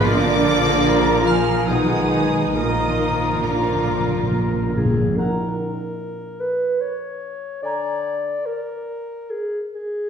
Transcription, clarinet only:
\new Staff \with { instrumentName = "Clarinet" } { \time 3/4 \key bes \phrygian \tempo 4 = 72 f'2 ees'4 | f'4 f'4. aes'8 | bes'4. ces''8 des''4 | d''4 bes'4 aes'8 aes'8 | }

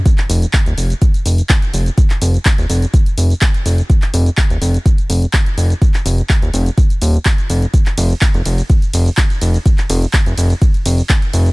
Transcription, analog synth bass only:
\new Staff \with { instrumentName = "Analog synth bass" } { \clef bass \time 4/4 \key ees \lydian \tempo 4 = 125 r8 f,,16 r8 ees,,16 f,,16 r8. f,,16 r8. f,,16 r16 | r8 f,,16 r8 ees,,16 f,,16 r8. f,,16 r8. f,,16 r16 | r8 f,,16 r8 ees,,16 f,,16 r8. f,,16 r8. f,,16 r16 | r8 f,,16 r8 ees,,16 f,,16 r8. ees,,16 r8. f,,16 r16 |
r8 f,,16 r8 f,,16 f,,16 r8. f,,16 r8. f,,16 r16 | r8 f,,16 r8 f,,16 f,,16 r8. f,,16 r8. f,,16 r16 | }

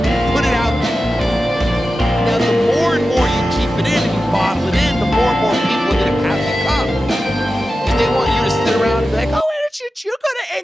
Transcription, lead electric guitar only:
\new Staff \with { instrumentName = "Lead electric guitar" } { \time 4/4 \key g \minor \tempo 4 = 77 f''4 e''8 d''4. r4 | r4. e''8 f''4 d''8. r16 | e''8. f''16 g''8. a''16 bes''4 r4 | }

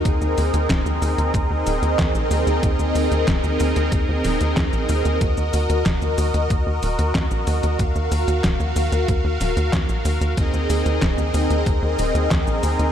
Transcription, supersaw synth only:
\new Staff \with { instrumentName = "Supersaw synth" } { \time 4/4 \key aes \mixolydian \tempo 4 = 93 << { <c' bes' ees''>1~ | <c' bes' ees''>1 | ees''1 | f''1 |
<c' ees' bes' ees''>1 | } \\ { <ees' aes'>1~ | <ees' aes'>1 | ges'1~ | ges'1 |
aes'1 | } >> }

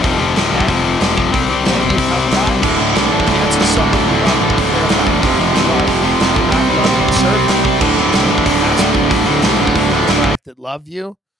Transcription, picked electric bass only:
\new Staff \with { instrumentName = "Picked electric bass" } { \clef bass \time 4/4 \key d \minor \tempo 4 = 185 f,,8 f,,8 d,,8 c,8 f,,4 f,,8 f,,8 | c,8 c,8 bes,,8 g,,8 c,4 c,8 c,8 | d,,8 d,,8 c,8 a,,8 d,,4 d,,8 d,,8 | d,,8 d,,8 c,8 a,,8 d,,4 d,,8 e,,8 |
f,,8 f,,8 d,,8 c,8 f,,4 f,,8 d,,8 | c,8 c,8 bes,,8 g,,8 c,4 c,8 c,8 | d,,8 d,,8 c,8 a,,8 d,,4 d,,8 d,,8 | d,,8 d,,8 c,8 a,,8 d,,4 d,,8 d,,8 | }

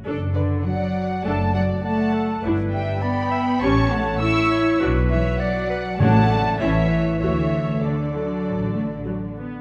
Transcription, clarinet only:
\new Staff \with { instrumentName = "Clarinet" } { \time 4/4 \key d \major \tempo 4 = 100 r2 d''4 d''8 a'8 | b'4 d''8 e''8 cis''4 a'8 cis''8 | b'4 d''8 b'8 cis''8 d''8 cis''8 b'8 | a'2.~ a'8 r8 | }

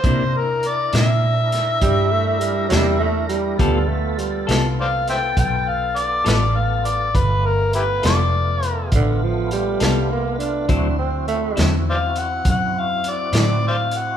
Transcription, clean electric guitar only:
\new Staff \with { instrumentName = "Clean electric guitar" } { \time 12/8 \key g \mixolydian \tempo 4. = 68 <c bes d' e'>8 r4 <c bes d' e'>8 r2 r8 <c bes d' e'>8 r4 | <g b f' a'>8 r4 <g b f' a'>8 r2 r8 <g b f' a'>8 r4 | r4. <g b f' a'>8 r2 r8 <g b f' a'>8 r4 | <d fis c' e'>8 r4 <d fis c' e'>8 r2 r8 <d fis c' e'>8 r4 | }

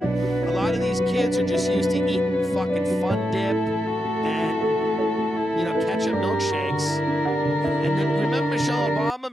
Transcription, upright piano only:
\new Staff \with { instrumentName = "Upright piano" } { \time 4/4 \key b \minor \tempo 4 = 79 << { d''4. fis''8 e''4. d''8 | cis''2 a'8 cis''4 b'8 | d''4. fis''8 e''4. d''8 | } \\ { b,,16 fis16 <d' cis''>16 fis,8 fis16 <d' cis''>16 fis,16 fis16 fis,16 <d' cis''>16 fis8 fis,16 <d' cis''>16 fis16 | a,16 a16 <e' a'>16 e8 a16 e'16 e16 a16 e16 <e' a'>16 a8 e16 <e' a'>16 a16 | g,16 d'16 <g' bes'>16 d8 d'16 <g' bes'>16 d16 d'16 d16 <g' bes'>16 d'8 d16 <g' bes'>16 d'16 | } >> }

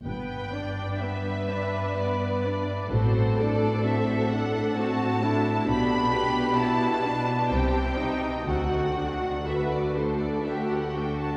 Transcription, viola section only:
\new Staff \with { instrumentName = "Viola section" } { \time 3/4 \key g \major \tempo 4 = 63 <b b'>8 <d' d''>8 <b b'>8 <d' d''>8 <b b'>8 <d' d''>8 | <c' fis'>8 <d' a'>8 <c' fis'>8 <d' a'>8 <c' fis'>8 <d' a'>8 | <b g'>8 <d' b'>8 <b g'>8 <d' b'>8 <c' c''>8 <ees' ees''>8 | <fis' a'>8 <d' fis'>8 <fis' a'>8 <d' fis'>8 <fis' a'>8 <d' fis'>8 | }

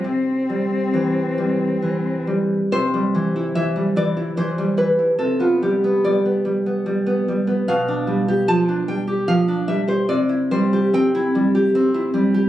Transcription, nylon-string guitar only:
\new Staff \with { instrumentName = "Nylon-string guitar" } { \time 3/4 \key c \major \tempo 4 = 73 << { r2. | c''4 e''8 d''8 c''8 b'8 | a'16 f'16 g'8 d''4. r8 | f''4 a''8 g''8 f''8 e''16 c''16 |
d''8 c''8 g''4. r8 | } \\ { c8 g8 e8 g8 e8 g8 | c16 g16 e16 e'16 e16 g16 e16 e'16 e16 g16 e16 e'16 | c16 b16 g16 b16 g16 b16 g16 b16 g16 b16 g16 b16 | b,16 d'16 g16 g'16 f16 d'16 g16 g'16 f16 d'16 g16 g'16 |
c16 e'16 g16 g'16 c'16 e'16 g16 g'16 c'16 e'16 g16 g'16 | } >> }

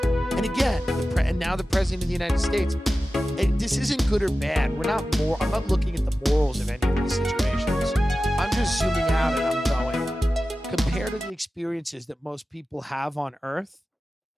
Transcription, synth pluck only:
\new Staff \with { instrumentName = "Synth pluck" } { \time 4/4 \key e \lydian \tempo 4 = 106 <b e' gis' b'>16 r16 <b e' gis' b'>8 r8 <b e' gis' b'>4~ <b e' gis' b'>16 r4 r16 | <cis' e' gis' cis''>16 <cis' e' gis' cis''>8. r8 <cis' e' gis' cis''>4~ <cis' e' gis' cis''>16 r4 r16 | <ais dis' gis' ais'>16 r16 <ais dis' gis' ais'>8 r8 <ais dis' gis' cis''>4~ <ais dis' gis' cis''>16 r4 r16 | <cis' fis' gis' ais'>16 <cis' fis' gis' ais'>8. r8 <cis' fis' gis' ais'>4~ <cis' fis' gis' ais'>16 r4 r16 |
<b e' gis' b'>16 r16 <b e' gis' b'>8 r8 <b e' gis' b'>4~ <b e' gis' b'>16 r4 r16 | }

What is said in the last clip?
And again, the pre- and now the president of the United States. It, this isn't good or bad. We're not more. I'm not looking at the morals of any of these situations. I'm just zooming out and I'm going compared to the experiences that most people have on Earth.